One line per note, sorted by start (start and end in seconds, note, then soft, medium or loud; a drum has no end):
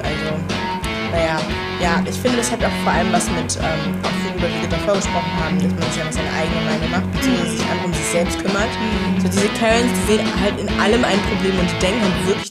0.04 0.26 C#2 medium
0.04 0.27 C#3 loud
0.04 0.28 C#4 loud
0.04 kick loud
0.04 crash medium
0.28 0.49 F#1 medium
0.28 0.46 F#2 medium
0.49 0.71 F#1 medium
0.49 0.72 F#2 medium
0.49 0.73 F#3 loud
0.49 snare loud
0.49 crash medium
0.73 muted overdriven electric guitar stroke medium
0.73 muted picked electric bass stroke soft
0.83 1.04 A1 loud
0.83 1.05 A2 medium
0.83 1.06 A3 loud
0.83 kick loud
0.94 crash medium
1.06 1.16 F#1 medium
1.06 1.17 F#2 medium
1.16 1.27 E2 loud
1.16 1.27 E3 loud
1.16 1.28 E4 loud
1.16 kick loud
1.28 muted overdriven electric guitar stroke medium
1.28 muted picked electric bass stroke soft
1.37 muted picked electric bass stroke soft
1.37 muted overdriven electric guitar stroke medium
1.37 snare loud
1.37 crash medium
1.49 1.81 F#1 loud
1.49 1.80 F#2 loud
1.49 1.82 F#3 loud
1.49 kick loud
1.82 1.94 F#1 medium
1.82 1.93 F#2 loud
1.82 1.94 F#3 loud
1.82 kick loud
1.82 crash medium
1.94 2.05 F#1 medium
1.94 2.05 F#2 medium
2.06 2.26 F#1 medium
2.06 2.23 F#2 medium
2.26 2.49 B1 medium
2.26 2.49 B2 loud
2.26 2.50 B3 loud
2.26 snare loud
2.26 crash medium
2.49 muted overdriven electric guitar stroke medium
2.49 muted picked electric bass stroke soft
2.60 2.92 F#1 medium
2.60 2.93 F#2 loud
2.60 2.94 F#3 loud
2.60 kick loud
2.71 crash medium
2.93 3.15 A1 loud
2.93 3.15 A2 medium
2.93 3.16 A3 loud
2.93 kick loud
3.15 muted overdriven electric guitar stroke medium
3.15 muted picked electric bass stroke soft
3.15 snare loud
3.15 crash medium
3.27 3.38 B1 loud
3.27 3.38 B2 loud
3.27 3.38 B3 loud
3.27 kick loud
3.39 3.60 F#1 medium
3.39 3.56 F#2 medium
3.60 3.81 C#2 loud
3.60 3.83 C#3 loud
3.60 3.84 C#4 loud
3.60 kick loud
3.60 crash medium
3.83 4.04 F#1 medium
3.83 4.01 F#2 medium
4.03 4.27 F#1 medium
4.03 4.27 F#2 medium
4.03 4.28 F#3 loud
4.03 snare loud
4.03 crash medium
4.29 muted overdriven electric guitar stroke medium
4.29 muted picked electric bass stroke soft
4.38 4.59 A1 medium
4.38 4.60 A2 medium
4.38 4.61 A3 loud
4.38 kick loud
4.50 crash medium
4.61 4.71 F#1 medium
4.61 4.72 F#2 medium
4.71 4.82 E2 loud
4.71 4.82 E3 medium
4.71 4.83 E4 loud
4.71 kick loud
4.83 muted overdriven electric guitar stroke medium
4.83 muted picked electric bass stroke soft
4.93 muted overdriven electric guitar stroke medium
4.93 muted picked electric bass stroke soft
4.93 snare loud
4.93 crash medium
5.04 5.36 F#1 medium
5.04 5.35 F#2 medium
5.04 5.37 F#3 loud
5.04 kick loud
5.37 5.48 F#1 loud
5.37 5.48 F#2 loud
5.37 5.49 F#3 loud
5.37 kick loud
5.37 crash medium
5.49 5.60 F#1 medium
5.49 5.60 F#2 medium
5.60 5.81 F#1 medium
5.60 5.79 F#2 medium
5.81 6.03 B1 medium
5.81 6.04 B2 medium
5.81 6.05 B3 loud
5.81 snare loud
5.81 crash medium
6.05 muted picked electric bass stroke soft
6.05 muted overdriven electric guitar stroke medium
6.15 6.47 F#1 loud
6.15 6.49 F#2 loud
6.15 6.49 F#3 loud
6.15 kick loud
6.26 crash medium
6.48 6.70 A1 medium
6.48 6.70 A2 medium
6.48 6.71 A3 loud
6.48 kick loud
6.70 muted picked electric bass stroke soft
6.70 muted overdriven electric guitar stroke medium
6.70 snare loud
6.70 crash medium
6.81 6.92 B1 loud
6.81 6.93 B2 medium
6.81 6.94 B3 loud
6.81 kick loud
6.93 7.14 F#1 medium
6.93 7.12 F#2 medium
7.15 7.36 C#2 loud
7.15 7.38 C#3 loud
7.15 7.38 C#4 loud
7.15 kick loud
7.15 crash medium
7.38 7.59 F#1 medium
7.38 7.57 F#2 medium
7.59 7.81 F#1 loud
7.59 7.81 F#2 medium
7.59 7.82 F#3 loud
7.59 snare loud
7.59 crash medium
7.82 muted picked electric bass stroke soft
7.82 muted overdriven electric guitar stroke medium
7.92 8.14 A1 loud
7.92 8.15 A2 medium
7.92 8.16 A3 loud
7.92 kick loud
8.04 crash medium
8.15 8.26 F#1 medium
8.15 8.26 F#2 medium
8.25 8.37 E2 loud
8.25 8.36 E3 medium
8.25 8.37 E4 loud
8.25 kick loud
8.37 muted overdriven electric guitar stroke medium
8.37 muted picked electric bass stroke soft
8.47 muted overdriven electric guitar stroke medium
8.47 muted picked electric bass stroke soft
8.47 snare loud
8.47 crash medium
8.59 8.91 F#1 medium
8.59 8.91 F#2 medium
8.59 8.93 F#3 loud
8.59 kick loud
8.92 9.03 F#1 medium
8.92 9.03 F#2 loud
8.92 9.04 F#3 loud
8.92 kick loud
8.92 crash medium
9.04 9.15 F#1 medium
9.04 9.15 F#2 medium
9.16 9.37 F#1 medium
9.16 9.34 F#2 medium
9.36 9.58 B1 loud
9.36 9.59 B2 medium
9.36 9.60 B3 loud
9.36 snare loud
9.36 crash medium
9.60 muted picked electric bass stroke soft
9.60 muted overdriven electric guitar stroke medium
9.70 10.02 F#1 loud
9.70 10.03 F#2 loud
9.70 10.04 F#3 loud
9.70 kick loud
9.82 crash medium
10.03 10.25 A1 loud
10.03 10.26 A2 medium
10.03 10.27 A3 loud
10.03 kick loud
10.25 muted picked electric bass stroke soft
10.25 muted overdriven electric guitar stroke medium
10.25 snare loud
10.25 crash medium
10.36 10.48 B1 loud
10.36 10.48 B2 loud
10.36 10.48 B3 loud
10.36 kick loud
10.47 10.69 F#1 medium
10.47 10.66 F#2 medium
10.68 10.91 A1 medium
10.68 10.91 A2 loud
10.68 10.92 A3 loud
10.68 kick loud
10.68 crash medium
10.92 11.03 F#1 loud
10.92 11.01 F#2 medium
10.92 11.03 F#3 loud
10.92 kick loud
11.02 11.14 E1 loud
11.02 11.12 E2 medium
11.02 11.13 E3 loud
11.12 11.24 F#1 medium
11.12 11.24 F#2 medium
11.12 11.25 F#3 loud
11.12 snare loud
11.12 crash medium
11.23 11.36 A1 loud
11.23 11.33 A2 loud
11.23 11.35 A3 medium
11.23 kick loud
11.34 11.58 C#2 medium
11.34 11.56 C#3 loud
11.34 11.57 C#4 loud
11.57 11.80 A1 loud
11.57 11.80 A2 medium
11.57 11.80 A3 loud
11.57 kick loud
11.57 crash medium
11.80 11.92 E1 loud
11.80 11.91 E2 loud
11.80 11.92 E3 loud
11.80 kick loud
11.91 12.04 F#1 medium
11.91 12.03 F#2 medium
11.91 12.03 F#3 loud
12.02 12.14 B1 medium
12.02 12.14 B2 medium
12.02 12.15 B3 medium
12.02 snare loud
12.02 crash medium
12.13 12.25 F#1 loud
12.13 12.25 F#2 loud
12.13 12.26 F#3 loud
12.13 kick loud
12.24 12.37 A1 loud
12.24 12.35 A2 loud
12.24 12.37 A3 loud
12.36 12.44 E2 loud
12.36 12.44 E3 medium
12.36 12.44 E4 loud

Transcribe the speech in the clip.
Also, naja, ja, ich finde, das hat auch vor allem was mit, ähm, auch worüber wir davor gesprochen haben, dass man sich einfach seine eigene Meinung macht, beziehungsweise mhm. sich einfach um sich selbst kümmert. Mhm. So diese Karens, die sehen halt in allem ein Problem und die denken halt wirklich,